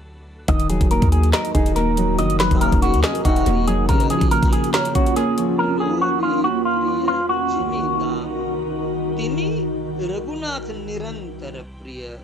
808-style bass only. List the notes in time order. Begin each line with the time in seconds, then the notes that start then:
0.48 D#1
0.81 D#1
1.02 D#2
1.55 D#1
2.18 F#1
2.51 D#1
2.72 D#1
2.94 D#2
3.25 D#1
3.46 D#1
3.67 F1